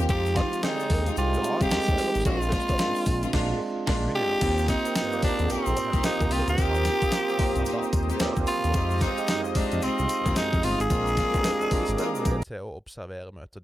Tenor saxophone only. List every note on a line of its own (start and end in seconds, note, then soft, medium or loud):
0.10 0.38 G4 loud
0.37 0.64 F4 loud
0.64 1.14 D#4 medium
1.18 1.64 F4 medium
1.62 1.71 G4 loud
1.72 2.22 G4 loud
2.26 3.84 F4 loud
4.15 4.65 G4 loud
4.69 4.94 D#4 loud
4.97 5.21 D#4 loud
5.24 5.53 D4 medium
5.51 6.04 C4 medium
6.05 6.34 D#4 loud
6.32 6.48 F4 medium
6.49 8.17 G4 loud
8.48 8.98 F4 loud
9.02 9.27 D#4 loud
9.29 9.41 D#4 loud
9.56 9.85 D4 medium
9.83 10.37 C4 loud
10.37 10.66 D#4 loud
10.64 10.80 F4 loud
10.81 12.44 G#4 loud